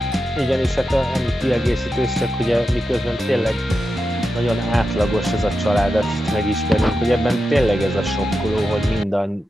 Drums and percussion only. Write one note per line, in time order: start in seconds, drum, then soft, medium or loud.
0.02 closed hi-hat soft
0.12 snare loud
0.12 closed hi-hat loud
0.12 tambourine medium
0.26 closed hi-hat medium
0.39 closed hi-hat medium
0.39 tambourine medium
0.52 snare soft
0.52 closed hi-hat soft
0.64 kick loud
0.64 closed hi-hat loud
0.64 tambourine soft
0.78 closed hi-hat medium
0.90 kick medium
0.90 closed hi-hat medium
0.90 tambourine medium
1.03 closed hi-hat soft
1.15 snare loud
1.15 closed hi-hat loud
1.15 tambourine medium
1.28 kick medium
1.28 closed hi-hat medium
1.41 closed hi-hat medium
1.41 tambourine medium
1.53 closed hi-hat medium
1.65 kick loud
1.65 closed hi-hat loud
1.65 tambourine medium
1.92 closed hi-hat medium
1.92 tambourine soft
2.04 closed hi-hat medium
2.16 snare loud
2.16 closed hi-hat loud
2.16 tambourine medium
2.30 closed hi-hat soft
2.42 closed hi-hat medium
2.42 tambourine medium
2.55 snare soft
2.55 closed hi-hat soft
2.68 kick loud
2.68 closed hi-hat loud
2.68 tambourine soft
2.81 closed hi-hat soft
2.94 closed hi-hat medium
2.94 tambourine medium
3.19 closed hi-hat loud
3.19 tambourine loud
3.46 closed hi-hat medium
3.46 tambourine medium
3.58 closed hi-hat soft
3.70 kick loud
3.70 crash loud
3.70 tambourine medium
3.97 closed hi-hat medium
4.10 closed hi-hat soft
4.23 snare loud
4.23 closed hi-hat loud
4.23 tambourine loud
4.36 closed hi-hat soft
4.49 closed hi-hat medium
4.49 tambourine medium
4.62 snare soft
4.62 closed hi-hat soft
4.74 kick loud
4.74 closed hi-hat medium
4.74 tambourine soft
4.88 closed hi-hat soft
4.99 kick medium
4.99 closed hi-hat medium
4.99 tambourine medium
5.14 closed hi-hat soft
5.25 snare loud
5.25 closed hi-hat loud
5.25 tambourine loud
5.39 kick medium
5.39 closed hi-hat soft
5.51 closed hi-hat medium
5.51 tambourine medium
5.64 closed hi-hat soft
5.76 kick loud
5.76 closed hi-hat loud
5.76 tambourine medium
6.03 closed hi-hat medium
6.15 closed hi-hat medium
6.28 snare loud
6.28 closed hi-hat loud
6.28 tambourine medium
6.41 closed hi-hat medium
6.52 closed hi-hat medium
6.52 tambourine medium
6.65 snare soft
6.65 closed hi-hat soft
6.78 kick loud
6.78 closed hi-hat loud
6.78 tambourine soft
6.92 closed hi-hat soft
7.05 closed hi-hat medium
7.05 tambourine medium
7.30 snare loud
7.30 closed hi-hat loud
7.30 tambourine loud
7.55 kick loud
7.55 closed hi-hat medium
7.55 tambourine medium
7.68 closed hi-hat soft
7.80 closed hi-hat loud
7.80 tambourine medium
8.07 closed hi-hat medium
8.19 closed hi-hat soft
8.32 snare loud
8.32 closed hi-hat medium
8.32 tambourine loud
8.45 closed hi-hat soft
8.58 closed hi-hat medium
8.58 tambourine medium
8.71 closed hi-hat soft
8.83 kick loud
8.83 closed hi-hat loud
8.83 tambourine soft
8.96 closed hi-hat soft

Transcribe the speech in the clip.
Igen, és hát annyi kiegészítés, csak ugye miközben tényleg nagyon átlagos ez a család, akit megismerünk, hogy ebben tényleg ez a sokkoló, hogy minden,